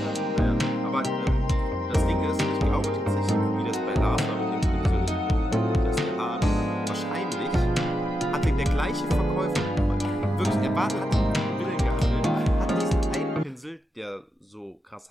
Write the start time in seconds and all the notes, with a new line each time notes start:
Already playing: D#3 G3 G#3 A#3 C4 D#4 A#4 G5 A#5 C6
0.15 G4, closed hi-hat
0.36 A#2 G3 A#3 C4 D#4, kick
0.60 C4, snare, closed hi-hat
1.05 C3 G4, closed hi-hat
1.27 C3, kick
1.49 C4 A#5, kick, closed hi-hat
1.72 F2
1.93 F2 G3 A#3 C4 D#4 A#4, kick, closed hi-hat
2.39 G2 A#3 G4, snare, closed hi-hat
2.61 G2 C4 G#4, kick
2.84 C4 A#4, closed hi-hat
3.06 G2 D#4 C5
3.27 G#2 F#3 C4 D#4 A4 F5 F#5 D#6, closed hi-hat
3.73 F#4, closed hi-hat
3.95 A2 F#3 A3 C4 D#4, kick
4.18 D#4, snare, closed hi-hat
4.63 F2 F#4, kick, closed hi-hat
4.85 F2, kick
5.08 D#4, closed hi-hat
5.30 A2, kick
5.51 A2 F#3 A3 C4 F4 A4, closed hi-hat
5.75 kick
5.97 F#4, snare, closed hi-hat
6.40 G#2 F3 G#3 B3 D4 G#4 G5 B5, kick, open hi-hat
6.87 G#3, closed hi-hat
7.31 F4, closed hi-hat
7.53 B2 F3 G#3 B3 F4, kick
7.76 D4, snare, closed hi-hat
8.21 C3 F4 G#5, closed hi-hat
8.43 C3, kick
8.66 D4, kick, closed hi-hat
8.89 D3
9.09 D3 F3 G#3 B3 D4 B4, kick, closed hi-hat
9.55 G2 F4, snare, closed hi-hat
9.77 G2, kick
10.00 D4, closed hi-hat
10.23 G2
10.44 G#2 C3 G3 A#3 C4 D#4 A#4 D#5 G5 C6, closed hi-hat
10.90 A#3, closed hi-hat
11.11 G#2 G3 A#3 C4 D#4, kick
11.35 G3 D#4, snare, closed hi-hat
11.79 A#2 A#3 G4, kick, closed hi-hat
12.02 A#2 C4 A#4, kick
12.23 D#3 G#3 A#3 C#4 F4 G#4 F5 C#6, closed hi-hat
12.46 kick
12.68 F3 G#3 A#3 C#4 F4 G4, closed hi-hat
12.77 G#4, closed hi-hat
12.91 kick, closed hi-hat
13.03 closed hi-hat
13.14 D#3 C#4, closed hi-hat
13.36 D#3